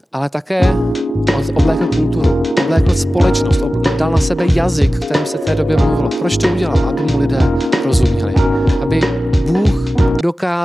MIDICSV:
0, 0, Header, 1, 4, 480
1, 0, Start_track
1, 0, Tempo, 645161
1, 462, Time_signature, 4, 2, 24, 8
1, 7596, End_track
2, 0, Start_track
2, 0, Title_t, "Tine electric piano"
2, 0, Program_c, 0, 4
2, 443, Note_on_c, 0, 58, 74
2, 451, Note_on_c, 0, 61, 77
2, 463, Note_on_c, 0, 63, 72
2, 470, Note_on_c, 0, 65, 76
2, 481, Note_on_c, 0, 68, 91
2, 622, Control_c, 0, 64, 127
2, 1144, Note_off_c, 0, 58, 0
2, 1149, Note_off_c, 0, 61, 0
2, 1154, Note_off_c, 0, 63, 0
2, 1158, Note_off_c, 0, 65, 0
2, 1163, Note_off_c, 0, 68, 0
2, 1165, Note_on_c, 0, 58, 70
2, 1176, Note_on_c, 0, 61, 60
2, 1183, Note_on_c, 0, 63, 67
2, 1193, Note_on_c, 0, 65, 62
2, 1203, Note_on_c, 0, 67, 62
2, 1251, Note_on_c, 0, 68, 69
2, 1252, Note_off_c, 0, 67, 0
2, 1635, Note_off_c, 0, 58, 0
2, 1640, Note_off_c, 0, 61, 0
2, 1644, Note_off_c, 0, 63, 0
2, 1646, Note_on_c, 0, 58, 57
2, 1649, Note_off_c, 0, 65, 0
2, 1654, Note_on_c, 0, 61, 53
2, 1665, Note_on_c, 0, 63, 55
2, 1673, Note_on_c, 0, 65, 56
2, 1678, Note_off_c, 0, 68, 0
2, 1682, Note_on_c, 0, 70, 70
2, 2346, Note_off_c, 0, 58, 0
2, 2350, Note_off_c, 0, 61, 0
2, 2356, Note_off_c, 0, 63, 0
2, 2359, Note_off_c, 0, 65, 0
2, 2364, Note_off_c, 0, 70, 0
2, 2364, Note_on_c, 0, 58, 68
2, 2374, Note_on_c, 0, 61, 77
2, 2381, Note_on_c, 0, 63, 78
2, 2390, Control_c, 0, 64, 0
2, 2393, Note_on_c, 0, 66, 76
2, 2401, Note_on_c, 0, 70, 96
2, 2412, Note_on_c, 0, 59, 81
2, 2433, Note_off_c, 0, 58, 0
2, 2517, Control_c, 0, 64, 127
2, 3301, Note_off_c, 0, 61, 0
2, 3304, Note_off_c, 0, 63, 0
2, 3310, Note_off_c, 0, 66, 0
2, 3314, Note_off_c, 0, 70, 0
2, 3320, Note_off_c, 0, 59, 0
2, 3732, Note_on_c, 0, 77, 48
2, 3736, Note_on_c, 0, 68, 42
2, 3818, Note_off_c, 0, 77, 0
2, 3820, Note_off_c, 0, 68, 0
2, 3823, Note_on_c, 0, 75, 59
2, 3826, Note_on_c, 0, 66, 46
2, 3964, Note_off_c, 0, 75, 0
2, 3966, Note_off_c, 0, 66, 0
2, 3969, Note_on_c, 0, 73, 66
2, 3974, Note_on_c, 0, 65, 53
2, 4056, Note_off_c, 0, 73, 0
2, 4059, Note_off_c, 0, 65, 0
2, 4062, Note_on_c, 0, 71, 53
2, 4064, Note_on_c, 0, 63, 48
2, 4204, Note_off_c, 0, 71, 0
2, 4205, Note_off_c, 0, 63, 0
2, 4207, Note_on_c, 0, 66, 51
2, 4210, Note_on_c, 0, 58, 47
2, 4273, Note_off_c, 0, 58, 0
2, 4282, Note_on_c, 0, 58, 91
2, 4293, Note_on_c, 0, 61, 78
2, 4300, Note_on_c, 0, 63, 78
2, 4310, Control_c, 0, 64, 0
2, 4310, Note_on_c, 0, 65, 84
2, 4319, Note_on_c, 0, 68, 93
2, 4437, Note_off_c, 0, 66, 0
2, 4459, Control_c, 0, 64, 127
2, 4984, Note_off_c, 0, 58, 0
2, 4989, Note_off_c, 0, 61, 0
2, 4993, Note_off_c, 0, 63, 0
2, 4998, Note_off_c, 0, 65, 0
2, 5002, Note_off_c, 0, 68, 0
2, 5004, Note_on_c, 0, 58, 75
2, 5012, Note_on_c, 0, 61, 60
2, 5022, Note_on_c, 0, 63, 64
2, 5030, Note_on_c, 0, 65, 64
2, 5039, Note_on_c, 0, 70, 80
2, 5474, Note_off_c, 0, 58, 0
2, 5478, Note_off_c, 0, 61, 0
2, 5483, Note_off_c, 0, 63, 0
2, 5485, Note_on_c, 0, 58, 67
2, 5487, Note_off_c, 0, 65, 0
2, 5492, Note_off_c, 0, 70, 0
2, 5494, Note_on_c, 0, 61, 57
2, 5504, Note_on_c, 0, 63, 63
2, 5512, Note_on_c, 0, 65, 64
2, 5520, Note_on_c, 0, 70, 76
2, 6185, Note_off_c, 0, 58, 0
2, 6190, Note_off_c, 0, 61, 0
2, 6195, Note_off_c, 0, 63, 0
2, 6199, Note_off_c, 0, 65, 0
2, 6203, Note_off_c, 0, 70, 0
2, 6206, Note_on_c, 0, 59, 85
2, 6216, Note_on_c, 0, 61, 82
2, 6225, Note_on_c, 0, 63, 79
2, 6229, Control_c, 0, 64, 0
2, 6234, Note_on_c, 0, 66, 84
2, 6243, Note_on_c, 0, 70, 95
2, 6360, Control_c, 0, 64, 127
2, 7137, Note_off_c, 0, 59, 0
2, 7142, Note_off_c, 0, 61, 0
2, 7146, Note_off_c, 0, 63, 0
2, 7151, Note_off_c, 0, 66, 0
2, 7155, Note_off_c, 0, 70, 0
2, 7405, Note_on_c, 0, 59, 72
2, 7415, Note_on_c, 0, 61, 62
2, 7425, Note_on_c, 0, 63, 69
2, 7435, Note_on_c, 0, 66, 68
2, 7444, Note_on_c, 0, 70, 80
2, 7596, Note_off_c, 0, 59, 0
2, 7596, Note_off_c, 0, 61, 0
2, 7596, Note_off_c, 0, 63, 0
2, 7596, Note_off_c, 0, 66, 0
2, 7596, Note_off_c, 0, 70, 0
2, 7596, End_track
3, 0, Start_track
3, 0, Title_t, "Fingered electric bass"
3, 0, Program_c, 1, 33
3, 464, Note_on_c, 1, 34, 82
3, 667, Note_off_c, 1, 34, 0
3, 856, Note_on_c, 1, 32, 70
3, 1261, Note_off_c, 1, 32, 0
3, 1426, Note_on_c, 1, 34, 76
3, 1628, Note_off_c, 1, 34, 0
3, 1669, Note_on_c, 1, 29, 73
3, 1793, Note_off_c, 1, 29, 0
3, 2061, Note_on_c, 1, 32, 68
3, 2128, Note_off_c, 1, 32, 0
3, 2133, Note_on_c, 1, 30, 78
3, 2340, Note_off_c, 1, 30, 0
3, 2382, Note_on_c, 1, 32, 92
3, 2585, Note_off_c, 1, 32, 0
3, 2775, Note_on_c, 1, 34, 73
3, 3180, Note_off_c, 1, 34, 0
3, 3340, Note_on_c, 1, 35, 77
3, 3544, Note_off_c, 1, 35, 0
3, 3586, Note_on_c, 1, 34, 70
3, 3710, Note_off_c, 1, 34, 0
3, 4067, Note_on_c, 1, 32, 72
3, 4268, Note_off_c, 1, 32, 0
3, 4302, Note_on_c, 1, 34, 89
3, 4505, Note_off_c, 1, 34, 0
3, 4698, Note_on_c, 1, 32, 74
3, 5101, Note_off_c, 1, 32, 0
3, 5269, Note_on_c, 1, 34, 78
3, 5469, Note_off_c, 1, 34, 0
3, 5510, Note_on_c, 1, 29, 72
3, 5633, Note_off_c, 1, 29, 0
3, 5905, Note_on_c, 1, 32, 76
3, 5972, Note_off_c, 1, 32, 0
3, 5976, Note_on_c, 1, 30, 76
3, 6182, Note_off_c, 1, 30, 0
3, 6225, Note_on_c, 1, 32, 87
3, 6427, Note_off_c, 1, 32, 0
3, 6618, Note_on_c, 1, 34, 76
3, 7022, Note_off_c, 1, 34, 0
3, 7185, Note_on_c, 1, 35, 78
3, 7387, Note_off_c, 1, 35, 0
3, 7432, Note_on_c, 1, 34, 83
3, 7554, Note_off_c, 1, 34, 0
3, 7596, End_track
4, 0, Start_track
4, 0, Title_t, "Drums"
4, 462, Note_on_c, 9, 36, 91
4, 468, Note_on_c, 9, 42, 60
4, 536, Note_off_c, 9, 36, 0
4, 542, Note_off_c, 9, 42, 0
4, 707, Note_on_c, 9, 42, 48
4, 782, Note_off_c, 9, 42, 0
4, 945, Note_on_c, 9, 42, 61
4, 955, Note_on_c, 9, 37, 94
4, 1019, Note_off_c, 9, 42, 0
4, 1030, Note_off_c, 9, 37, 0
4, 1182, Note_on_c, 9, 36, 77
4, 1186, Note_on_c, 9, 42, 58
4, 1256, Note_off_c, 9, 36, 0
4, 1261, Note_off_c, 9, 42, 0
4, 1349, Note_on_c, 9, 37, 27
4, 1423, Note_off_c, 9, 37, 0
4, 1431, Note_on_c, 9, 42, 58
4, 1506, Note_off_c, 9, 42, 0
4, 1667, Note_on_c, 9, 36, 78
4, 1667, Note_on_c, 9, 42, 45
4, 1741, Note_off_c, 9, 36, 0
4, 1741, Note_off_c, 9, 42, 0
4, 1819, Note_on_c, 9, 42, 43
4, 1894, Note_off_c, 9, 42, 0
4, 1909, Note_on_c, 9, 42, 82
4, 1914, Note_on_c, 9, 37, 96
4, 1983, Note_off_c, 9, 42, 0
4, 1989, Note_off_c, 9, 37, 0
4, 2059, Note_on_c, 9, 36, 77
4, 2130, Note_off_c, 9, 36, 0
4, 2130, Note_on_c, 9, 36, 72
4, 2149, Note_on_c, 9, 42, 57
4, 2204, Note_off_c, 9, 36, 0
4, 2224, Note_off_c, 9, 42, 0
4, 2380, Note_on_c, 9, 36, 85
4, 2388, Note_on_c, 9, 42, 58
4, 2454, Note_off_c, 9, 36, 0
4, 2463, Note_off_c, 9, 42, 0
4, 2610, Note_on_c, 9, 36, 74
4, 2625, Note_on_c, 9, 42, 51
4, 2685, Note_off_c, 9, 36, 0
4, 2699, Note_off_c, 9, 42, 0
4, 2860, Note_on_c, 9, 42, 55
4, 2870, Note_on_c, 9, 37, 101
4, 2935, Note_off_c, 9, 42, 0
4, 2945, Note_off_c, 9, 37, 0
4, 3098, Note_on_c, 9, 36, 71
4, 3102, Note_on_c, 9, 42, 58
4, 3172, Note_off_c, 9, 36, 0
4, 3176, Note_off_c, 9, 42, 0
4, 3263, Note_on_c, 9, 37, 29
4, 3337, Note_off_c, 9, 37, 0
4, 3337, Note_on_c, 9, 36, 72
4, 3348, Note_on_c, 9, 42, 58
4, 3411, Note_off_c, 9, 36, 0
4, 3422, Note_off_c, 9, 42, 0
4, 3583, Note_on_c, 9, 42, 43
4, 3584, Note_on_c, 9, 36, 78
4, 3657, Note_off_c, 9, 42, 0
4, 3658, Note_off_c, 9, 36, 0
4, 3735, Note_on_c, 9, 42, 43
4, 3809, Note_off_c, 9, 42, 0
4, 3825, Note_on_c, 9, 42, 76
4, 3831, Note_on_c, 9, 37, 99
4, 3900, Note_off_c, 9, 42, 0
4, 3905, Note_off_c, 9, 37, 0
4, 4068, Note_on_c, 9, 42, 59
4, 4142, Note_off_c, 9, 42, 0
4, 4299, Note_on_c, 9, 36, 87
4, 4305, Note_on_c, 9, 42, 60
4, 4373, Note_off_c, 9, 36, 0
4, 4379, Note_off_c, 9, 42, 0
4, 4548, Note_on_c, 9, 42, 57
4, 4623, Note_off_c, 9, 42, 0
4, 4785, Note_on_c, 9, 42, 58
4, 4795, Note_on_c, 9, 37, 87
4, 4859, Note_off_c, 9, 42, 0
4, 4869, Note_off_c, 9, 37, 0
4, 5022, Note_on_c, 9, 36, 74
4, 5028, Note_on_c, 9, 42, 61
4, 5096, Note_off_c, 9, 36, 0
4, 5102, Note_off_c, 9, 42, 0
4, 5188, Note_on_c, 9, 37, 27
4, 5262, Note_off_c, 9, 37, 0
4, 5270, Note_on_c, 9, 42, 61
4, 5345, Note_off_c, 9, 42, 0
4, 5507, Note_on_c, 9, 36, 81
4, 5507, Note_on_c, 9, 42, 47
4, 5581, Note_off_c, 9, 36, 0
4, 5581, Note_off_c, 9, 42, 0
4, 5658, Note_on_c, 9, 42, 46
4, 5733, Note_off_c, 9, 42, 0
4, 5747, Note_on_c, 9, 42, 80
4, 5753, Note_on_c, 9, 37, 91
4, 5821, Note_off_c, 9, 42, 0
4, 5827, Note_off_c, 9, 37, 0
4, 5901, Note_on_c, 9, 36, 77
4, 5973, Note_off_c, 9, 36, 0
4, 5973, Note_on_c, 9, 36, 77
4, 5993, Note_on_c, 9, 42, 59
4, 6047, Note_off_c, 9, 36, 0
4, 6068, Note_off_c, 9, 42, 0
4, 6223, Note_on_c, 9, 36, 91
4, 6230, Note_on_c, 9, 42, 55
4, 6297, Note_off_c, 9, 36, 0
4, 6304, Note_off_c, 9, 42, 0
4, 6454, Note_on_c, 9, 36, 75
4, 6467, Note_on_c, 9, 42, 54
4, 6473, Note_on_c, 9, 37, 29
4, 6528, Note_off_c, 9, 36, 0
4, 6542, Note_off_c, 9, 42, 0
4, 6547, Note_off_c, 9, 37, 0
4, 6705, Note_on_c, 9, 42, 57
4, 6716, Note_on_c, 9, 37, 100
4, 6780, Note_off_c, 9, 42, 0
4, 6790, Note_off_c, 9, 37, 0
4, 6944, Note_on_c, 9, 36, 76
4, 6946, Note_on_c, 9, 42, 60
4, 7018, Note_off_c, 9, 36, 0
4, 7021, Note_off_c, 9, 42, 0
4, 7107, Note_on_c, 9, 37, 29
4, 7181, Note_off_c, 9, 37, 0
4, 7181, Note_on_c, 9, 36, 70
4, 7190, Note_on_c, 9, 42, 59
4, 7256, Note_off_c, 9, 36, 0
4, 7264, Note_off_c, 9, 42, 0
4, 7340, Note_on_c, 9, 42, 41
4, 7414, Note_off_c, 9, 42, 0
4, 7426, Note_on_c, 9, 42, 47
4, 7429, Note_on_c, 9, 36, 89
4, 7439, Note_on_c, 9, 37, 29
4, 7501, Note_off_c, 9, 42, 0
4, 7503, Note_off_c, 9, 36, 0
4, 7513, Note_off_c, 9, 37, 0
4, 7596, End_track
0, 0, End_of_file